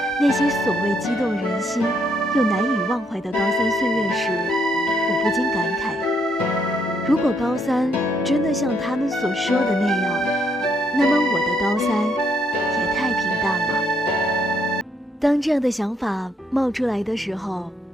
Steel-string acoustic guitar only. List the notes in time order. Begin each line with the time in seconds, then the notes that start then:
Already playing: B3 D4 D5
0.28 F#2 F#3 A3 D4 A4 C#5
1.04 A3 D4 A4 C#5
1.42 A3 D4 A4 C#5
1.79 F#2 F#3 A3 D4 A4
2.56 A3 D4 A4
3.33 A3 E4 G4 C#5
4.09 A3 E4 G4 C#5
4.47 E4 G4 C#5
4.87 A3 E4 G4 C#5
5.61 A3 E4 G4 C#5
6.02 E4 G4 C#5
6.39 F#2 E3 F#3 A3 C#4 C#5
7.16 E3 A3 C#4 C#5
7.55 E3 A3 C#4 C#5
7.93 F#2 E3 F#3 A3 C#4 C#5
8.69 E3 A3 C#4 C#5
9.47 G3 B3 D4 D5
10.25 B3 D4 D5
10.63 D4 F#4 D5
11.00 G3 B3 D4 F#4 D5
11.78 B3 D4 F#4 D5
12.16 D4 F#4 D5
12.53 F#2 F#3 A3 D4 A4 C#5
13.29 A3 D4 A4 C#5
13.69 A3 D4 A4 C#5
14.06 F#2 F#3 A3 D4 A4 C#5